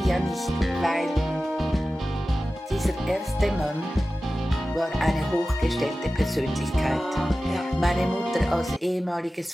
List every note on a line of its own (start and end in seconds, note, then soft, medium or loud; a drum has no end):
0.00 2.24 C4 medium
0.00 2.24 A#4 medium
0.00 2.24 G5 loud
0.05 0.26 D#2 loud
0.05 0.65 A#3 medium
0.05 0.25 C4 medium
0.05 0.20 F4 loud
0.05 0.18 G4 medium
0.05 kick loud
0.05 closed hi-hat medium
0.20 muted clean electric guitar stroke medium
0.20 closed hi-hat soft
0.32 muted clean electric guitar stroke soft
0.32 closed hi-hat medium
0.46 0.61 D#2 loud
0.46 0.59 C4 medium
0.46 0.60 F4 medium
0.46 0.60 G4 medium
0.46 closed hi-hat soft
0.60 0.82 F2 loud
0.60 0.93 C4 loud
0.60 muted clean electric guitar stroke soft
0.60 kick loud
0.60 snare loud
0.74 0.88 C4 medium
0.74 0.89 F4 medium
0.74 0.89 G4 loud
0.74 closed hi-hat soft
0.89 1.21 D4 loud
0.89 muted clean electric guitar stroke soft
0.89 open hi-hat medium
1.03 muted clean electric guitar stroke medium
1.03 closed hi-hat soft
1.15 1.38 D#3 loud
1.15 1.37 C4 medium
1.15 2.02 D#4 loud
1.15 1.31 F4 loud
1.15 1.31 A#4 loud
1.15 kick loud
1.15 closed hi-hat medium
1.31 muted clean electric guitar stroke soft
1.44 muted clean electric guitar stroke soft
1.44 closed hi-hat medium
1.59 1.70 D#2 loud
1.59 1.70 C4 medium
1.59 1.71 F4 medium
1.59 1.71 G4 medium
1.59 closed hi-hat medium
1.72 1.94 D#2 loud
1.72 muted clean electric guitar stroke soft
1.72 kick loud
1.72 snare loud
1.86 muted clean electric guitar stroke medium
1.99 2.22 G1 loud
1.99 2.15 C4 medium
1.99 2.14 F4 medium
1.99 2.14 G4 medium
1.99 open hi-hat medium
2.15 2.27 C4 medium
2.15 2.28 F4 medium
2.15 2.28 G4 medium
2.15 closed hi-hat medium
2.28 2.50 G#1 loud
2.28 2.49 A#3 loud
2.28 2.43 C4 loud
2.28 4.47 D#4 medium
2.28 2.42 G4 loud
2.28 4.47 C5 medium
2.28 4.47 G#5 loud
2.28 kick loud
2.28 closed hi-hat medium
2.43 muted clean electric guitar stroke soft
2.43 closed hi-hat soft
2.56 muted clean electric guitar stroke soft
2.56 closed hi-hat medium
2.70 2.81 G#1 loud
2.70 2.82 A#3 medium
2.70 2.83 C4 medium
2.70 2.83 G4 medium
2.70 closed hi-hat soft
2.85 kick loud
2.85 snare loud
2.97 3.09 A#1 medium
2.97 3.09 A#3 medium
2.97 3.10 C4 medium
2.97 3.10 G4 medium
3.10 muted clean electric guitar stroke soft
3.10 open hi-hat medium
3.26 3.40 G#1 medium
3.26 muted clean electric guitar stroke soft
3.26 closed hi-hat medium
3.39 3.61 G1 loud
3.39 3.60 A#3 medium
3.39 3.54 C4 medium
3.39 3.53 G#4 loud
3.39 kick loud
3.39 closed hi-hat medium
3.54 muted clean electric guitar stroke soft
3.54 closed hi-hat soft
3.67 muted clean electric guitar stroke soft
3.67 closed hi-hat medium
3.82 3.94 A#3 medium
3.82 3.95 C4 medium
3.82 3.95 G4 medium
3.82 closed hi-hat medium
3.96 4.17 G#1 loud
3.96 kick loud
3.96 snare loud
4.10 muted clean electric guitar stroke medium
4.10 closed hi-hat soft
4.22 4.52 A1 medium
4.22 4.38 A#3 medium
4.22 4.37 C4 loud
4.22 4.36 G4 loud
4.22 open hi-hat medium
4.38 4.50 A#3 medium
4.38 4.49 C4 medium
4.38 4.51 G4 medium
4.38 closed hi-hat medium
4.50 4.73 A#1 loud
4.50 4.71 C4 medium
4.50 4.65 D#4 medium
4.50 6.70 F4 medium
4.50 4.64 G#4 loud
4.50 6.70 D#5 medium
4.50 6.70 A#5 loud
4.50 kick loud
4.50 closed hi-hat medium
4.65 muted clean electric guitar stroke medium
4.78 muted clean electric guitar stroke soft
4.78 closed hi-hat medium
4.93 5.08 A#1 loud
4.93 5.06 C4 medium
4.93 5.06 D#4 medium
4.93 5.07 G#4 medium
4.93 closed hi-hat soft
5.07 5.28 C2 loud
5.07 kick loud
5.07 snare loud
5.22 5.34 C4 medium
5.22 5.34 D#4 medium
5.22 5.34 G#4 medium
5.35 muted clean electric guitar stroke soft
5.35 open hi-hat medium
5.49 muted clean electric guitar stroke medium
5.49 kick loud
5.49 closed hi-hat medium
5.62 5.84 A#2 loud
5.62 muted clean electric guitar stroke soft
5.62 kick loud
5.62 closed hi-hat medium
5.77 5.89 C4 medium
5.77 5.90 D#4 medium
5.77 5.91 G#4 medium
5.90 6.07 C4 medium
5.90 6.06 D#4 medium
5.90 6.05 G#4 medium
5.90 closed hi-hat medium
6.06 6.15 A#1 loud
6.06 muted clean electric guitar stroke medium
6.06 closed hi-hat medium
6.18 6.40 A#1 loud
6.18 muted clean electric guitar stroke soft
6.18 kick loud
6.18 snare loud
6.33 muted clean electric guitar stroke soft
6.46 6.68 D2 medium
6.46 6.61 C4 medium
6.46 6.60 D#4 loud
6.46 6.59 G#4 loud
6.46 snare soft
6.46 open hi-hat medium
6.60 6.71 C4 medium
6.60 6.73 D#4 medium
6.60 6.74 G#4 medium
6.60 closed hi-hat medium
6.73 6.95 D#2 loud
6.73 6.94 C4 medium
6.73 7.04 D#4 loud
6.73 6.88 F4 medium
6.73 8.76 G4 medium
6.73 6.87 G4 medium
6.73 8.76 F5 medium
6.73 8.76 C6 medium
6.73 kick loud
6.73 closed hi-hat medium
6.88 muted clean electric guitar stroke soft
6.88 closed hi-hat soft
7.01 7.32 D4 loud
7.01 muted clean electric guitar stroke soft
7.01 closed hi-hat medium
7.16 7.27 D#2 loud
7.16 7.27 C4 medium
7.16 7.27 F4 medium
7.16 7.28 G4 medium
7.16 closed hi-hat soft
7.28 7.86 C4 loud
7.28 muted clean electric guitar stroke soft
7.28 kick loud
7.28 snare loud
7.42 7.55 F2 medium
7.42 7.55 C4 medium
7.42 7.56 F4 medium
7.42 7.56 G4 medium
7.42 closed hi-hat soft
7.59 open hi-hat medium
7.71 7.85 D#2 loud
7.71 muted clean electric guitar stroke medium
7.71 closed hi-hat medium
7.83 8.06 C2 loud
7.83 8.71 A#3 loud
7.83 8.04 C4 medium
7.83 7.99 F4 loud
7.83 7.98 A#4 loud
7.83 kick loud
7.83 closed hi-hat loud
7.98 muted clean electric guitar stroke medium
7.98 closed hi-hat soft
8.11 muted clean electric guitar stroke medium
8.11 closed hi-hat medium
8.26 8.38 C4 medium
8.26 8.39 F4 medium
8.26 8.39 G4 medium
8.26 closed hi-hat medium
8.39 8.62 D#2 medium
8.39 muted clean electric guitar stroke soft
8.39 kick loud
8.39 snare loud
8.55 muted clean electric guitar stroke medium
8.67 8.76 D2 medium
8.67 8.76 C4 medium
8.67 8.76 F4 loud
8.67 8.76 G4 loud
8.67 open hi-hat medium